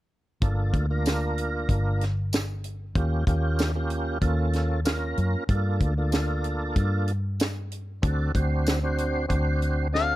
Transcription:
0.41 G1 A#3 D4 F4 A4, kick, closed hi-hat
0.74 D2, kick, closed hi-hat
0.90 A#3 D4 F4 A#4
1.06 snare, closed hi-hat, tambourine
1.38 closed hi-hat
1.69 G1, kick, closed hi-hat
2.01 snare, closed hi-hat
2.33 snare, closed hi-hat, tambourine
2.64 closed hi-hat
2.95 D#2 A#3 C#4 F4 G4, kick, closed hi-hat
3.27 D#2 A#3 C#4 F4 G4, kick, closed hi-hat
3.59 snare, closed hi-hat, tambourine
3.75 A#3 C#4 F4 G4
3.90 closed hi-hat
4.21 D#2 A#3 C#4 F4 A4, kick, closed hi-hat
4.53 snare, closed hi-hat
4.85 A#3 C#4 F4 A#4, snare, closed hi-hat, tambourine
5.17 F#2, closed hi-hat
5.49 G2 A#3 D4 F4 A4, kick, closed hi-hat
5.81 D2, kick, closed hi-hat
5.97 A#3 D4 F4 A4
6.12 snare, closed hi-hat, tambourine
6.44 closed hi-hat
6.76 G2, kick, closed hi-hat
7.08 closed hi-hat
7.40 snare, closed hi-hat, tambourine
7.72 closed hi-hat
8.02 D2 C4 D4 F#4 A4, kick, closed hi-hat
8.35 D2 C4 D4 F#4 C5, kick, closed hi-hat
8.66 snare, closed hi-hat, tambourine
8.83 C4 D4 F#4 C5
8.98 closed hi-hat
9.28 D2 C4 D4 F#4 C5, kick, closed hi-hat
9.62 closed hi-hat
9.92 C4 D4 F#4 A4 F5, snare

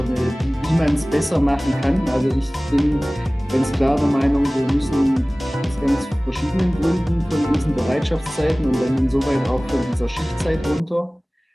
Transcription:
Already playing: A#3 C4 F4 A4 C5 A5
0.06 closed hi-hat, high conga, shaker
0.16 F2 G3 A3 C4 E4 F4 G4 A4 E5, open hi-hat, shaker
0.29 C4 E4 A4, closed hi-hat, high conga, shaker
0.40 kick, snare, closed hi-hat, shaker
0.54 F1 C4 E4 A4, closed hi-hat, shaker
0.63 C2 G3 C4 E4 A4, open hi-hat, low conga, high woodblock, shaker
0.77 C2, closed hi-hat, shaker
0.87 G3 C4 E4 A4, kick, snare, closed hi-hat, high woodblock, shaker
1.01 A3 C4 E4 F4 G4 A4, high conga, shaker
1.11 F1 G3 A3 C4 E4 F4 G4 A4, open hi-hat, shaker
1.25 closed hi-hat, low conga, shaker
1.35 C2 G3 D4 E4 B4 D5 B5, kick, closed hi-hat, shaker
1.49 closed hi-hat, high conga, shaker
1.59 G3 C4 D4 E4 B4, open hi-hat, shaker
1.72 C3 C4 D4 E4 B4, closed hi-hat, shaker
1.83 C2 G3 D4 E4 B4, kick, snare, closed hi-hat, shaker
1.96 high conga, shaker
2.06 C2 G3 C4 D4 E4 B4, open hi-hat, shaker
2.20 D4 E4 B4, closed hi-hat, high conga, shaker
2.30 F#3 C4 F4 A#4 C5 A#5, kick, closed hi-hat, shaker
2.44 C4 F4 A#4
2.54 D2 F#3 C4 F4 A#4, open hi-hat, high woodblock, shaker
2.68 A#1, closed hi-hat, shaker
2.78 F#3 C4 F4 A#4, kick, snare, closed hi-hat, high woodblock, shaker
2.91 C4 D4 F4 F#4 A#4, high conga, shaker
3.02 F#3 C4 D4 F4 F#4 A#4, open hi-hat, low conga, shaker
3.15 A#1 C4 F4 A#4, closed hi-hat, shaker
3.25 A#3 C4 F4 A4 A5, kick, closed hi-hat, shaker
3.39 closed hi-hat, high conga, shaker
3.49 A#3 C4 F4 A4, open hi-hat, shaker
3.63 G1 A#3 C4 F4 A4, closed hi-hat, shaker
3.73 A#3 C4 F4 A4, kick, snare, closed hi-hat, shaker
3.87 high conga, shaker
3.97 F2 G3 A3 C4 E4 F4 G4 A4 E5 A5, open hi-hat, shaker
4.10 C4 E4 A4, closed hi-hat, high conga, shaker
4.21 kick, snare, closed hi-hat, shaker
4.34 F1 C4 E4 A4, closed hi-hat
4.44 G3 C4 E4 A4, open hi-hat, low conga, high woodblock, shaker
4.58 muted fingered electric bass stroke, closed hi-hat, shaker
4.69 C2 G3 C4 E4 A4, kick, snare, closed hi-hat, high woodblock, shaker
4.82 F2 A3 C4 E4 F4 G4 A4, high conga, shaker
4.92 F1 G3 A3 C4 E4 F4 G4 A4, open hi-hat, shaker
5.06 closed hi-hat, low conga, shaker
5.16 C2 G3 D4 E4 B4 D5 B5, kick, closed hi-hat, shaker
5.29 closed hi-hat, high conga, shaker
5.40 G3 C4 D4 E4 B4, open hi-hat, shaker
5.53 C3 C4 D4 E4 B4, closed hi-hat, shaker
5.64 C2 G3 D4 E4 B4, kick, snare, closed hi-hat, shaker
5.78 high conga, shaker
5.88 C2 G3 C4 D4 E4 B4, open hi-hat, shaker
6.01 D4 E4 B4, closed hi-hat, high conga, shaker
6.11 F#3 C4 F4 A#4 C5 A#5, kick, closed hi-hat, shaker
6.25 C4 F4 A#4
6.35 D2 F#3 C4 F4 A#4, open hi-hat, high woodblock, shaker
6.49 A#1, closed hi-hat, shaker
6.59 D2 F#3 C4 F4 A#4, kick, snare, closed hi-hat, high woodblock, shaker
6.72 C4 D4 F4 F#4 A#4, high conga, shaker
6.82 F#3 C4 D4 F4 F#4 A#4, open hi-hat, low conga, shaker
6.96 A#1 C4 F4 A#4, closed hi-hat, shaker
7.06 G2 A#3 C4 F4 A4 C5 A5, kick, closed hi-hat, shaker
7.20 closed hi-hat, high conga, shaker
7.30 A#3 C4 F4 A4, open hi-hat, shaker
7.44 G1 A#3 C4 F4 A4, closed hi-hat, shaker
7.54 A#3 C4 F4 A4, kick, snare, closed hi-hat, shaker
7.68 high conga, shaker
7.78 F2 G3 A3 C4 E4 F4 G4 A4 E5, open hi-hat, shaker
7.91 C4 E4 A4, closed hi-hat, high conga, shaker
8.02 kick, snare, closed hi-hat, shaker
8.15 C4 E4 A4, closed hi-hat
8.26 G3 C4 E4 A4, open hi-hat, low conga, high woodblock, shaker
8.39 C2, closed hi-hat, shaker
8.50 G3 C4 E4 A4, kick, snare, closed hi-hat, high woodblock, shaker
8.63 A3 C4 E4 F4 G4 A4, high conga, shaker
8.73 G3 A3 C4 E4 F4 G4 A4, open hi-hat, shaker
8.87 C4 E4 A4, closed hi-hat, low conga, shaker
8.97 C2 G3 D4 E4 B4 D5 B5, kick, closed hi-hat, shaker
9.11 closed hi-hat, high conga, shaker
9.21 G3 C4 D4 E4 B4, open hi-hat, ride, shaker
9.34 C3 C4 D4 E4 B4, closed hi-hat, shaker
9.45 C2 G3 D4 E4 B4, kick, snare, closed hi-hat, shaker
9.58 high conga, shaker
9.69 C2 G3 C4 D4 E4 B4, open hi-hat, ride, shaker
9.82 D4 E4 B4, closed hi-hat, high conga, shaker
9.92 F#3 C4 F4 A#4 C5 A#5, kick, closed hi-hat, shaker
10.06 C4 F4 A#4
10.16 D2 F#3 C4 F4 A#4, open hi-hat, ride, high woodblock, shaker
10.30 A#1, closed hi-hat, shaker
10.40 D2 F#3 C4 F4 A#4, kick, snare, closed hi-hat, high woodblock, shaker
10.54 C4 D4 F4 F#4 A#4, high conga, shaker
10.64 F#3 C4 D4 F4 F#4 A#4, open hi-hat, ride, low conga, shaker

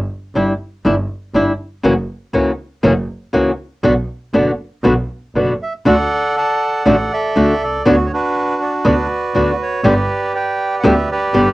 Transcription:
0.35 G1 G3 D4 E4
0.85 G1 G3 D4 E4
1.34 G1 G3 D4 E4
1.83 F#1 C#3 E3 A#3 C#4 F#4
2.33 C#2 C#3 E3 A#3 C#4 F#4
2.83 F#1 C#3 E3 A#3 C#4 F#4
3.33 C#2 C#3 E3 A#3 C#4 F#4
3.83 B1 B2 D3 B3 D4 F#4
4.33 F#1 B2 D3 B3 D4 F#4
4.83 B1 B2 D3 B3 D4 F#4
5.35 F#1 B2 D3 B3 D4 F#4
5.63 E5
5.85 D2 D3 A3 D4 F#4 A4 D5 F#5
6.37 D5 F#5 A5
6.86 A1 D3 A3 D4 F#4 A4 D5 F#5
7.13 A4 E5
7.36 D2 D3 A3 D4 F#4
7.61 C2 D5
7.85 D2 D3 B3 D4 F#4 C#5
8.06 C#5
8.13 D4 F#4 B4
8.62 D5
8.84 D2 D3 B3 D4 F#4 B4 D5
9.34 D2 D3 B3 D4 F#4
9.63 C#5
9.84 G1 D3 G3 B3 D4 G4 B4 D5
10.35 B4 D5 G5
10.80 D2 D3 G3 F#5
10.84 B3 D4 G4 B4 E5
11.11 G4 B4 D5
11.34 G1 D3 G3 B3 D4 G4

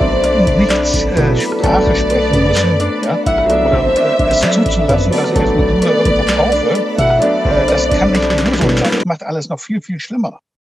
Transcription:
Already playing: F#3 A3 B3 D4 E4 A4 D5 E5 B5
0.01 B1 C4 C5, kick
0.24 D4 D5, cross-stick, closed hi-hat
0.47 B1 D4 D5, kick, closed hi-hat
0.70 D4 D5, snare, clap, closed hi-hat
0.94 B1, kick, closed hi-hat
1.15 B2 F#3 A3 B3 E4 B4, kick, closed hi-hat
1.40 open hi-hat
1.52 cross-stick
1.60 B1 F#3 A3 A4 D5, kick, closed hi-hat
1.64 A3 B3 D4
1.87 B1, kick
2.10 B3 B4, closed hi-hat
2.33 F#2 B3 B4, kick, closed hi-hat
2.56 snare, clap, closed hi-hat
2.80 D4 D5, closed hi-hat
3.03 closed hi-hat
3.26 B1 E4 E5 F#5, kick, closed hi-hat
3.38 cross-stick
3.46 F#3 A3 D5 E5, closed hi-hat
3.51 B3 D4
3.73 B1 C4 C5, kick
3.96 D4 D5, closed hi-hat
4.19 B1 D4 D5, kick, closed hi-hat
4.31 closed hi-hat
4.42 F#3 D4 D5, snare, clap, closed hi-hat
4.66 A1, kick, closed hi-hat
4.89 F#2 B3 B4, kick, closed hi-hat
5.11 F#3 A3 B3 D4 D5, open hi-hat
5.24 cross-stick
5.32 B1 F#3 A3 A4 D5 B5, kick, closed hi-hat
5.36 A3 B3 D4
5.59 B1, kick
5.82 B3 B4, closed hi-hat
6.05 B1 B3 B4, kick, closed hi-hat
6.28 snare, clap, closed hi-hat
6.52 D4 D5, closed hi-hat
6.75 closed hi-hat
6.98 B2 E4 E5 F#5, kick, closed hi-hat
7.10 cross-stick
7.18 F#3 A3 D5, closed hi-hat
7.22 B3 D4
7.45 B1 C4 C5, kick
7.68 D4 D5, cross-stick, closed hi-hat
7.91 B1 D4 D5, kick, closed hi-hat
8.15 D4 D5, snare, closed hi-hat
8.22 snare
8.30 snare
8.38 snare, closed hi-hat
8.46 snare
8.53 snare
8.59 B2 F#3 A3 B3 E4 B4, kick, snare, closed hi-hat
8.69 snare
8.77 snare
8.84 snare, open hi-hat
8.92 snare
9.00 snare

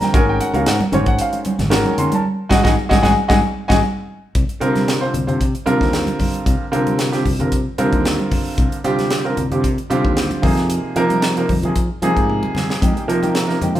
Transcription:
0.02 G5, muted clean electric guitar stroke, snare, closed hi-hat, high conga
0.14 G#1 D#3 G#3 A#3 C#4 F#4 A#4 G#5, kick, closed hi-hat
0.29 G5
0.41 F#5, muted clean electric guitar stroke, closed hi-hat
0.54 C#2 D#3 G#3 A#3 C#4 F#4 A#4 F5, closed hi-hat
0.66 G#2 F#5, muted clean electric guitar stroke, snare, closed hi-hat
0.80 F#4 A#4, muted fretless electric bass stroke, muted clean electric guitar stroke, high conga
0.92 G#1 D#3 G#3 A#3 C#4 F#4 C5 C#5, closed hi-hat, high conga, low conga
1.06 F#5, muted clean electric guitar stroke, kick, closed hi-hat
1.19 F5, closed hi-hat
1.33 muted clean electric guitar stroke, closed hi-hat
1.45 muted clean electric guitar stroke, closed hi-hat, high conga
1.58 G#1 F#4 G#4, muted clean electric guitar stroke, snare, closed hi-hat, low conga
1.70 D#3 G#3 A#3 C#4 F#4 A#4, snare, closed hi-hat
1.86 high conga
1.98 D#3 A#3 C#4 F#4 C6, closed hi-hat, low conga
2.12 A5, muted clean electric guitar stroke, closed hi-hat, high conga
2.49 G#1 G#3 C#4 D#4 F#4 G#4 D#5 F#5 G#5, kick, snare, high conga
2.63 G#1 G#3 C#4 D#4 F#4 G#4 D#5 F#5 G#5, kick, snare, high conga
2.89 G#1 G#3 C#4 D#4 F#4 G#4 D#5 F#5 G#5, kick, snare, high conga
3.02 G#1 G#3 C#4 D#4 F#4 G#4 D#5 F#5 G#5, kick, snare, high conga
3.28 G#1 G#3 C#4 D#4 F#4 G#4 D#5 F#5 G#5, kick, snare, high conga
3.68 G#1 G#3 C#4 D#4 F#4 G#4 D#5 F#5 G#5, kick, snare, high conga
4.35 C2, kick, closed hi-hat
4.49 muted fretless electric bass stroke, closed hi-hat
4.60 C3 D3 G3 C4 F4 A#4, closed hi-hat
4.76 snare, closed hi-hat, high conga
4.88 snare, closed hi-hat
5.01 D3 G3 C4 F4 C5
5.13 C2 F4 C5, closed hi-hat, low conga
5.27 C3 D3 G3 C4 F4 C5, closed hi-hat, low conga
5.39 F4 G4, kick, closed hi-hat
5.55 muted fretless electric bass stroke, closed hi-hat
5.66 C3 D3 G3 C4 F4 A#4, closed hi-hat, high conga
5.81 D#2, kick, snare
5.93 snare, closed hi-hat
6.07 closed hi-hat, high conga
6.20 kick, open hi-hat, high conga, low conga
6.34 closed hi-hat
6.46 C2, kick, closed hi-hat
6.60 muted fretless electric bass stroke
6.71 C3 D3 G3 C4 F4 A#4, closed hi-hat
6.87 closed hi-hat, high conga
6.99 snare, closed hi-hat
7.12 D3 G3 C4 F4 G4, snare, closed hi-hat
7.25 C2 F4 A#4, kick, open hi-hat, low conga
7.39 C3 D3 G3 C4 F4 A#4, closed hi-hat, low conga
7.52 F4 C5, kick, closed hi-hat
7.66 muted fretless electric bass stroke
7.78 C3 D3 G3 C4 F4 A#4, closed hi-hat, high conga
7.93 D#2, kick, closed hi-hat
8.05 snare, closed hi-hat
8.20 high conga
8.32 kick, open hi-hat, high conga, low conga
8.58 C2, kick, closed hi-hat
8.72 closed hi-hat
8.84 C3 D3 G3 C4 F4 G4, closed hi-hat
8.99 snare, closed hi-hat, high conga
9.10 snare, closed hi-hat
9.25 D3 G3 C4 F4 A#4
9.37 C2 F4 G4, closed hi-hat, low conga
9.51 C3 D3 G3 C4 F4 G4, closed hi-hat, low conga
9.64 F4 A#4, kick, closed hi-hat
9.78 muted fretless electric bass stroke, closed hi-hat
9.90 C3 D3 G3 C4 F4 G4, closed hi-hat, high conga
10.05 D#2, kick
10.17 snare, closed hi-hat
10.31 closed hi-hat, high conga
10.42 F2 C3 F3 A#3 D#4 G#4, kick, open hi-hat, high conga, low conga
10.57 snare, closed hi-hat
10.70 closed hi-hat
10.84 muted fretless electric bass stroke
10.96 C3 F3 A#3 D#4 A#4, closed hi-hat
11.10 closed hi-hat, high conga
11.22 snare, closed hi-hat
11.37 C3 F3 A#3 D#4 A#4, closed hi-hat
11.49 F2 D#4 F4, kick, open hi-hat, high conga, low conga
11.63 C3 F3 A#3 D#4 G#4, closed hi-hat, low conga
11.76 D#4 G#4, kick, closed hi-hat
11.90 muted fretless electric bass stroke
12.02 C3 F3 A#3 D#4 G#4, closed hi-hat, high conga
12.17 G#2, kick, closed hi-hat
12.30 high tom
12.43 high conga
12.55 snare, high conga, low conga
12.70 snare
12.82 F2 G#3 A#3 D#4 G4, kick, closed hi-hat
12.96 A#3 D#4 G4, muted fretless electric bass stroke, closed hi-hat
13.08 C3 F3 A#3 D#4 A#4, muted clean electric guitar stroke, closed hi-hat
13.23 A#3 D#4 G4, closed hi-hat, high conga
13.35 muted clean electric guitar stroke, snare, closed hi-hat
13.48 C3 F3 A#3 D#4 A#4, snare
13.61 F2 G#3 A#3 D#4 F4 G4, closed hi-hat, low conga
13.75 C3 F3 A#3 D#4 F4, muted clean electric guitar stroke, closed hi-hat, low conga

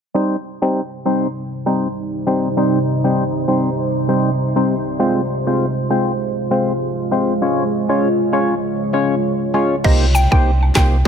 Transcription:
0.14 C3 G3 C4 D#4 C5
0.62 G3 C4 D#4 C5
1.05 G3 C4 D#4 C5
1.66 G3 C4 D#4 C5
2.27 G3 C4 D#4 C5
2.57 G3 C4 D#4 C5
3.04 G3 C4 D#4 C5
3.48 G3 C4 D#4 C5
4.08 G3 C4 D#4 C5
4.56 G3 C4 D#4 C5
4.99 G#3 C4 F4 C5
5.47 G#3 C4 F4 C5
5.90 G#3 C4 F4 C5
6.51 G#3 C4 F4 C5
7.11 G#3 C4 F4 C5
7.42 C#3 G#3 C#4 F4 C#5
7.89 G#3 C#4 F4 C#5
8.33 G#3 C#4 F4 C#5
8.93 G#3 C#4 F4 C#5
9.54 G#3 C#4 F4 C#5
9.84 C2 C3 A#3 D#4 G4 C5 D#5, kick, crash
10.15 G5, cabasa, high woodblock
10.31 C2 A#3 D#4 G4 C5 G5, kick
10.63 high woodblock
10.75 C2 A#3 D#4 G4 C5 G5, kick, snare, clap, cabasa

